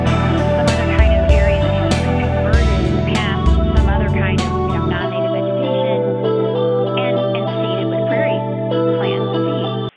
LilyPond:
<<
  \new Staff \with { instrumentName = "Soft synth lead" } { \time 4/4 \key e \minor \tempo 4 = 97 r8 d''4 e''8 d''4. r8 | r1 | e''8 d''8 c''8 b'8 a'8 b'8 d''4 | e''4 e''4 b'4. r8 | }
  \new Staff \with { instrumentName = "Clean electric guitar" } { \time 4/4 \key e \minor e'8 d'8 e'4 d'8 e'8 b4 | e'4 fis'8 e'8 d'4 fis'8 e'8 | e'4 d'4 e'8 g'8 e'8 g'8 | e'4 d'4 e'8 g'8 e'8 g'8 | }
  \new Staff \with { instrumentName = "Tonewheel organ" } { \time 4/4 \key e \minor a''1 | g1 | g'1 | a'1 | }
  \new Staff \with { instrumentName = "Tonewheel organ" } { \time 4/4 \key e \minor <g d'' fis''>1 | <d a fis'>1 | <b, g e'>1~ | <b, g e'>1 | }
  \new Staff \with { instrumentName = "Clean electric guitar" } { \time 4/4 \key e \minor <e, b, e a d' g'>4 <e a d' g'>4 <e a d' g'>4 <e a d' g'>4 | r1 | r1 | r1 | }
  \new Staff \with { instrumentName = "Picked electric bass" } { \clef bass \time 4/4 \key e \minor e,,4 e,,8 e,8 e,,8 g,,8 e,,8 e,,8 | e,,8 e,,8 e,,8 e,8 e,,8 fis,,8 e,,8 e,,8 | r1 | r1 | }
  \new DrumStaff \with { instrumentName = "Drums" } \drummode { \time 4/4 cymr8 cymr8 <cymr sn tamb>8 <bd cymr>8 <bd cymr>8 cymr8 <cymr sn tamb>8 cymr8 | <cymc bd>8 hh8 <hh sn>8 <hh bd>8 <hh bd>8 hh8 <hh sn>8 hh8 | r4 r4 r4 r4 | r4 r4 r4 r4 | }
>>